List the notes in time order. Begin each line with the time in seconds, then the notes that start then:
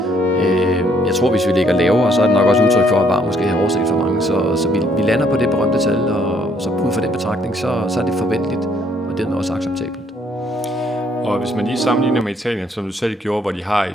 0.03 F#2 C#4 F#4 A#4
0.43 A#3
0.83 F#4 B4
1.25 C#5
1.64 B2 B3 D#4 D#5
2.04 D#4
2.42 B3 F#4
3.23 E2 B3 E4 G#4
4.05 A#3 A#4
4.45 B4
4.84 G#3 C#4 C#5
6.10 G#4
6.55 F#2 F#3 C#4 B4
7.47 F#3 C#4 A#4
8.38 G#3
8.82 A#3
9.26 C#4
10.14 B2 B3 D#4
11.37 G#4
11.78 A#2 C#4 D#4 G4
12.18 C#4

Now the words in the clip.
Øh, jeg tror, hvis vi ligger lavere, så er det nok også udtryk for, at VAR måske har overset for mange. Så, så vi, vi lander på det berømte tal, og så ud fra den betragtning, så, så er det forventeligt, og dermed også acceptabelt. Og hvis man lige sammenligner med Italien, som du selv gjorde, hvor de har et